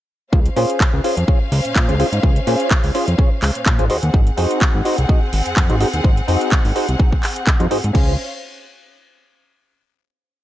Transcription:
0.32 analog synth bass C#2, clav C#4 F4 G#4 C5, string section C#4 C5 F5, kick
0.46 closed hi-hat
0.56 analog synth bass A#2, clav C#4 F4 G#4 C5, open hi-hat
0.70 closed hi-hat
0.80 kick, clap
0.93 analog synth bass C#2
1.04 clav C#4 F4 G#4 C5, open hi-hat
1.17 analog synth bass F2, closed hi-hat
1.28 clav C#4 F4 G#4 C#5, kick
1.52 analog synth bass C#2, open hi-hat
1.65 analog synth bass A#2, closed hi-hat
1.76 analog synth bass A#2, kick, clap
1.88 analog synth bass C#2, clav C#4 F4 G#4 C5, closed hi-hat
1.99 clav C#4 F4 G#4 C5, open hi-hat
2.13 analog synth bass G#2, closed hi-hat
2.23 analog synth bass C#2, clav C#4 F4 G#4 C5, kick
2.36 closed hi-hat
2.47 analog synth bass A#2, clav C#4 F4 G#4 C5, open hi-hat
2.60 closed hi-hat
2.71 kick, clap
2.84 analog synth bass C#2, open hi-hat
2.94 clav C#4 F4 G#4 C5, open hi-hat
3.08 analog synth bass F2, closed hi-hat
3.18 clav C#4 F4 G#4 C#5, kick
3.42 analog synth bass C#2, clap, open hi-hat
3.55 analog synth bass A#2, closed hi-hat
3.66 analog synth bass A#2, kick, clap
3.78 analog synth bass G#1, clav C#4 F4 G#4 C5, closed hi-hat
3.89 analog synth bass D#2, string section C4 G#4 F#5, clav D#4 F#4 G#4 C5, open hi-hat
4.03 analog synth bass D#2, closed hi-hat
4.13 analog synth bass G#1, clav D#4 F#4 G#4 C5, kick
4.27 closed hi-hat
4.37 analog synth bass F2, clav D#4 F#4 G#4 C5, open hi-hat
4.51 closed hi-hat
4.61 kick, clap
4.75 analog synth bass G#1
4.85 clav D#4 F#4 G#4 C5, open hi-hat
4.98 analog synth bass C2, closed hi-hat
5.08 clav D#4 F#4 G#4 D#5, kick
5.33 analog synth bass G#1, open hi-hat
5.46 analog synth bass F2, closed hi-hat
5.57 analog synth bass F2, kick, clap
5.69 analog synth bass G#1, clav D#4 F#4 G#4 C5, closed hi-hat
5.80 clav D#4 F#4 G#4 C5, open hi-hat
5.93 analog synth bass D#2, closed hi-hat
6.04 analog synth bass G#1, clav D#4 F#4 G#4 C5, kick
6.17 closed hi-hat
6.27 analog synth bass F2, clav D#4 F#4 G#4 C5, open hi-hat
6.41 closed hi-hat
6.52 kick, clap
6.65 analog synth bass G#1, open hi-hat
6.75 clav D#4 F#4 G#4 C5, open hi-hat
6.89 analog synth bass C2, closed hi-hat
6.99 clav D#4 F#4 G#4 D#5, kick
7.12 kick
7.23 clap, open hi-hat
7.36 closed hi-hat
7.47 kick, clap
7.59 analog synth bass F2, clav D#4 F#4 G#4 C5, closed hi-hat
7.71 analog synth bass G#2, clav D#4 F#4 G#4 C5, open hi-hat
7.84 analog synth bass G#2, closed hi-hat
7.93 analog synth bass C#2, clav C#4 F4 G#4 C5, string section C#4 C5 F5, kick, crash

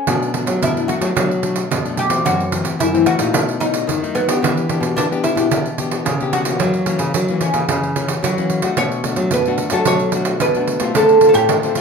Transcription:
Already playing: oud C#4
0.07 nylon-string guitar B2 F#3 A3 D4, pandeiro
0.22 pandeiro
0.34 nylon-string guitar F#3 A3 D4, pandeiro
0.46 nylon-string guitar F#3, pandeiro
0.62 nylon-string guitar F#2 B2, oud E4, pandeiro
0.76 nylon-string guitar F#3 A3 D4, pandeiro
0.88 oud F#4, pandeiro
1.01 nylon-string guitar F#3 A3 D4, pandeiro
1.16 nylon-string guitar B2 F#3 A3 D4, pandeiro
1.31 pandeiro
1.43 nylon-string guitar F#3 A3 D4, pandeiro
1.56 pandeiro
1.71 nylon-string guitar F#2 B2, pandeiro
1.85 nylon-string guitar F#3 A3 D4, pandeiro
1.97 oud G4, pandeiro
2.09 nylon-string guitar E3 A3 C4, pandeiro
2.25 nylon-string guitar F#2, oud F#4, pandeiro
2.40 pandeiro
2.52 nylon-string guitar E3 A3 C4, pandeiro
2.64 nylon-string guitar C3, pandeiro
2.79 nylon-string guitar F#2, oud E4, pandeiro
2.94 nylon-string guitar E3 A3 C4, pandeiro
3.06 oud F#4, pandeiro
3.19 nylon-string guitar A#2 F#3 A3 D#4, pandeiro
3.33 nylon-string guitar B2, pandeiro
3.49 pandeiro
3.60 nylon-string guitar F#3 A3 D#4, oud D#4, pandeiro
3.74 pandeiro
3.87 nylon-string guitar F#2 D#3, pandeiro
4.03 nylon-string guitar F#3 A3 D#4, pandeiro
4.15 oud B3, pandeiro
4.28 nylon-string guitar B3 D4 G4, pandeiro
4.42 nylon-string guitar E3, pandeiro
4.57 pandeiro
4.69 nylon-string guitar B3 D4 G4, pandeiro
4.80 nylon-string guitar B2, pandeiro
4.96 nylon-string guitar B2 E3, oud D4, pandeiro
5.12 nylon-string guitar B3 D4 G4, pandeiro
5.24 oud E4, pandeiro
5.35 nylon-string guitar B2 B3 D4 G4, pandeiro
5.51 nylon-string guitar B2 E3 B3 D4 G4, pandeiro
5.66 pandeiro
5.78 nylon-string guitar B3 D4 G4, pandeiro
5.91 pandeiro
6.05 nylon-string guitar B2 C#3, pandeiro
6.20 nylon-string guitar B3 D4 G4, pandeiro
6.33 oud F#4, pandeiro
6.45 nylon-string guitar E3 A#3 C#4, pandeiro
6.59 nylon-string guitar F#2 F#3, pandeiro
6.74 pandeiro
6.86 nylon-string guitar E3 A#3 C#4, pandeiro
6.98 nylon-string guitar C#3, pandeiro
7.14 nylon-string guitar F#3, pandeiro
7.28 nylon-string guitar E3 A#3 C#4, pandeiro
7.41 oud C#4, pandeiro
7.54 nylon-string guitar C#3 E3 A#3 C#4, pandeiro
7.68 nylon-string guitar F#2 C#3 E3 A#3 C#4, pandeiro
7.83 pandeiro
7.96 nylon-string guitar E3 A#3 C#4, pandeiro
8.08 pandeiro
8.23 nylon-string guitar C#3 F#3, oud F#4, pandeiro
8.38 nylon-string guitar E3 A#3 C#4, pandeiro
8.50 pandeiro
8.62 nylon-string guitar A3 D4 F#4, pandeiro
8.77 nylon-string guitar B2, oud C#5, pandeiro
8.92 pandeiro
9.04 nylon-string guitar A3 D4 F#4, pandeiro
9.16 nylon-string guitar F#3, pandeiro
9.31 nylon-string guitar F#2 B2, oud B4, pandeiro
9.45 nylon-string guitar A3 D4 F#4, pandeiro
9.58 pandeiro
9.70 nylon-string guitar F#3 A3 D4 F#4, oud A4, pandeiro
9.85 nylon-string guitar B2 F#3 A3 D4 F#4, oud C#5, pandeiro
9.99 pandeiro
10.12 nylon-string guitar A3 D4 F#4, pandeiro
10.25 pandeiro
10.40 nylon-string guitar F#2 B2, oud B4, pandeiro
10.55 nylon-string guitar A3 D4 F#4, pandeiro
10.68 pandeiro
10.80 nylon-string guitar A3 C4 F4, pandeiro
10.94 nylon-string guitar D3, oud A4, pandeiro
11.09 pandeiro
11.21 nylon-string guitar A3 C4 F4, pandeiro
11.29 oud A4
11.33 nylon-string guitar A2, oud G4, pandeiro
11.49 nylon-string guitar A2 D3, pandeiro
11.63 nylon-string guitar A3 C4 F4, pandeiro
11.75 oud F4, pandeiro

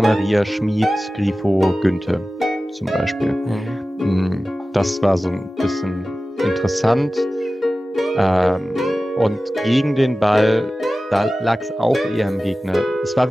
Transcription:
0.02 vibraphone D#4, ukulele D#4 G#4 A#4 C5, resonator guitar played with a steel bar D#5 A#5
0.47 ukulele D#4 G#4 C5
0.81 vibraphone D#4, ukulele D#4 G#4 A#4 C5, resonator guitar played with a steel bar D#5 G#5
1.27 ukulele D#4 G#4 C5
1.60 vibraphone D#4, ukulele D#4 G#4 A#4 C5, resonator guitar played with a steel bar D#5 A#5
2.07 ukulele D#4 G#4 C5
2.40 ukulele D#4 G#4 A#4 C5, vibraphone D#4, resonator guitar played with a steel bar D#5 F#5
2.87 vibraphone C#4, ukulele D#4 G#4, resonator guitar played with a steel bar C#5 F5
3.20 ukulele C#4 F4 G#4 C#5
3.66 ukulele C#4 F4 C#5
3.99 ukulele C#4 F4 G#4 C#5
4.45 ukulele C#4 F4 C#5
4.79 ukulele C#4 F4 G#4 C#5
5.24 ukulele C#4 F4 C#5
5.57 ukulele C#4 F4 G#4 C#5, vibraphone G#4, resonator guitar played with a steel bar D#5
5.61 resonator guitar played with a steel bar G#4
6.04 ukulele C#4 F4 C#5
6.37 ukulele C#4 F#4 G#4 A#4, vibraphone A#4, resonator guitar played with a steel bar A#4 C#5
6.84 ukulele C#4 F#4 A#4
7.16 ukulele C#4 F#4 G#4 A#4
7.47 resonator guitar played with a steel bar B4
7.62 ukulele C#4 F#4 A#4
7.94 ukulele C#4 F#4 G#4 A#4, vibraphone A#4, resonator guitar played with a steel bar A#4 D#5
8.42 ukulele C#4 F#4 A#4
8.57 resonator guitar played with a steel bar C#5
8.75 ukulele C#4 F#4 G#4 A#4, vibraphone A#4, resonator guitar played with a steel bar A#4 C#5
9.20 ukulele C#4 F#4 A#4
9.37 resonator guitar played with a steel bar B4
9.55 ukulele D#4 G#4 B4 D#5, vibraphone G#4, resonator guitar played with a steel bar G#4 C#5
10.01 ukulele D#4 G#4 D#5
10.34 ukulele D#4 G#4 B4 D#5, vibraphone G#4, resonator guitar played with a steel bar G#4 B4
10.80 ukulele D#4 G#4 D#5, resonator guitar played with a steel bar B4 D#5, vibraphone B4
11.13 ukulele D#4 G#4 B4 D#5, resonator guitar played with a steel bar D#5 F#5, vibraphone D#5
11.60 ukulele D#4 G#4 D#5
11.93 ukulele D#4 G#4 B4 D#5, resonator guitar played with a steel bar B4 D#5, vibraphone B4
12.39 ukulele D#4 G#4 D#5
12.73 ukulele F4 G#4 B4 C#5, resonator guitar played with a steel bar G#4 B4, vibraphone G#4
13.19 ukulele F4 G#4 C#5

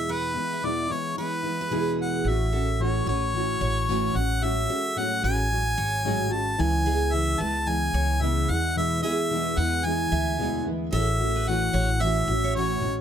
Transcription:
Already playing: nylon-string guitar E2 B2 E3 G#3 B3 E4, harmonica E5
0.09 harmonica B4, steel-string acoustic guitar F#5
0.34 nylon-string guitar E3 G#3 B3 E4
0.53 steel-string acoustic guitar E5
0.62 nylon-string guitar E2 B2 E3 G#3 B3 E4, harmonica D5
0.89 nylon-string guitar E3 G#3 B3 E4, harmonica C#5
1.17 nylon-string guitar E3 G#3 B3 E4, harmonica B4, steel-string acoustic guitar C#5
1.43 nylon-string guitar E3 G#3 B3 E4
1.61 steel-string acoustic guitar B4
1.71 nylon-string guitar E2 B2 E3 G#3 B3 E4, steel-string acoustic guitar G#4
2.01 harmonica F#5
2.25 upright bass A1, nylon-string guitar A2 E3 A3 C#4 F#4, harmonica E5
2.53 nylon-string guitar A3 C#4 F#4, steel-string acoustic guitar A4
2.79 nylon-string guitar A2 E3 A3 C#4 F#4, harmonica C#5
3.06 upright bass A1, nylon-string guitar A3 C#4 F#4, steel-string acoustic guitar B4, harmonica C#5
3.33 nylon-string guitar E3 A3 C#4 F#4
3.61 upright bass A1, steel-string acoustic guitar C#5
3.88 nylon-string guitar A2 E3 A3 C#4 F#4
4.14 upright bass A1, nylon-string guitar G#3 C#4 F#4, harmonica F#5
4.41 nylon-string guitar A2 F#3 G#3 C#4 F#4, harmonica E5
4.67 nylon-string guitar G#3 C#4 F#4, steel-string acoustic guitar A4
4.96 nylon-string guitar A2 F#3 G#3 C#4 F#4, harmonica F#5
5.23 upright bass A1, nylon-string guitar G#3 C#4 F#4, steel-string acoustic guitar B4, harmonica G#5
5.50 nylon-string guitar F#3 G#3 C#4 F#4
5.78 upright bass G#1, steel-string acoustic guitar C#5
6.04 nylon-string guitar A2 F#3 G#3 C#4 F#4
6.29 nylon-string guitar G#3 C#4 F#4, harmonica A5
6.57 upright bass C#2, nylon-string guitar C#3 E3 G#3 B3 E4, harmonica G#5
6.85 nylon-string guitar G#3 B3 E4, steel-string acoustic guitar G#4
7.12 nylon-string guitar C#3 E3 G#3 B3 E4, harmonica E5
7.38 upright bass C#2, nylon-string guitar G#3 B3 E4, steel-string acoustic guitar B4, harmonica A5
7.66 nylon-string guitar E3 G#3 B3 E4, harmonica G#5
7.94 upright bass C#2, steel-string acoustic guitar C#5
8.20 nylon-string guitar C#3 E3 G#3 B3 E4, harmonica E5
8.49 upright bass E2, nylon-string guitar E3 G#3 B3 E4, harmonica F#5
8.75 nylon-string guitar E2 B2 E3 G#3 B3 E4, harmonica E5
9.02 nylon-string guitar E3 G#3 B3 E4, steel-string acoustic guitar G#4, harmonica E5
9.30 nylon-string guitar E2 B2 E3 G#3 B3 E4
9.56 upright bass E2, nylon-string guitar E3 G#3 B3 E4, steel-string acoustic guitar B4, harmonica F#5
9.83 nylon-string guitar E3 G#3 B3 E4, harmonica G#5
10.12 upright bass D2, steel-string acoustic guitar E5
10.38 nylon-string guitar E2 B2 E3 G#3 B3 E4
10.65 nylon-string guitar E3 G#3 B3 E4
10.92 upright bass A1, nylon-string guitar A2 E3 A3 C#4 F#4, steel-string acoustic guitar A4, harmonica E5
11.20 nylon-string guitar A3 C#4 F#4
11.36 steel-string acoustic guitar B4
11.47 nylon-string guitar A2 E3 A3 C#4 F#4, harmonica F#5
11.73 upright bass A1, steel-string acoustic guitar C#5
12.00 nylon-string guitar E3 A3 C#4 F#4, steel-string acoustic guitar E5, harmonica E5
12.28 upright bass A1, nylon-string guitar A3 C#4 F#4
12.44 steel-string acoustic guitar C#5
12.55 nylon-string guitar A2 E3 A3 C#4 F#4, harmonica C#5
12.81 upright bass A1, nylon-string guitar G#3 C#4 F#4

